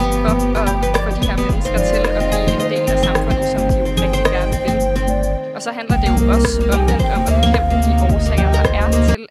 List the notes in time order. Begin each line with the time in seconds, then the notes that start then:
Already playing: G1 F3 B3 G4 G5
0.00 B3, shaker
0.12 high bongo, shaker
0.28 high conga, low conga, shaker
0.40 shaker
0.55 B3, high bongo, shaker
0.66 G4, high conga, shaker
0.82 B4, shaker
0.94 D5, cross-stick, shaker
1.11 high bongo, shaker
1.21 D1 B3, kick, high conga, claves, shaker
1.38 B3, high bongo, shaker
1.49 F1 D#3 G#3 F4, kick, shaker
1.65 C4, shaker
1.76 D5, low conga, shaker
1.92 high bongo, shaker
2.04 D#5, cross-stick, shaker
2.20 C4, shaker
2.32 G#4, shaker
2.47 C5, high conga, low conga, shaker
2.59 C5 D#5, high conga, shaker
2.75 high bongo, shaker
2.87 G1 C4, shaker
3.03 C4, low conga, claves, shaker
3.15 cross-stick, shaker
3.30 C4, kick, shaker
3.42 shaker
3.57 high conga, shaker
3.69 G5, kick, shaker
3.85 C4, shaker
3.97 G#4, low conga, claves, shaker
4.12 C5, high bongo, shaker
4.25 D#5, cross-stick, shaker
4.41 shaker
4.51 C4, kick, high bongo, shaker
4.67 C4, high conga, low conga, shaker
4.80 shaker
4.95 C4, high bongo, shaker
5.07 D5, high conga, shaker
5.23 shaker
5.89 C2 C3 A#3 D#4 G5, kick, high conga, shaker
6.05 A#3, high conga, shaker
6.16 A#4, low conga, shaker
6.32 high bongo, shaker
6.45 kick, cross-stick, shaker
6.59 A#3, high conga, shaker
6.72 G4 G#5, shaker
6.88 A#4, low conga, shaker
6.99 C5 G5, kick, shaker
7.15 high bongo, high conga, shaker
7.26 D2 A#3 F5, shaker
7.43 A#3, low conga, claves, shaker
7.54 kick, cross-stick, shaker
7.70 A#3, high conga, shaker
7.82 shaker
7.98 shaker
8.09 D#5, kick, high conga, shaker
8.26 A#3, high conga, shaker
8.37 G4, low conga, shaker
8.52 A#4, high bongo, shaker
8.64 C5, kick, cross-stick, shaker
8.80 high conga, shaker
8.92 A#3, high bongo, shaker
9.07 A#3, low conga, shaker